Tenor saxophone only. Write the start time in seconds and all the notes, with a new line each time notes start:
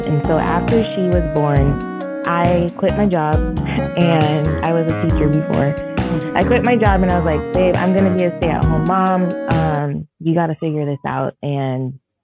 Already playing: A#3
0.25 A#3
0.68 D#4
1.57 F#4
2.01 C#4
2.89 D#4
3.33 B3
3.78 C#4
4.66 D#4
5.10 C#4
5.98 B3
6.87 A#3
7.31 A#3
7.75 D#4
8.63 F#4
9.08 C#4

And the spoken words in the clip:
And so after she was born, I quit my job, and I was a teacher before. Mhm. I quit my job, and I was like, "Babe, I'm gonna be a stay-at-home mom. Um, you got to figure this out, and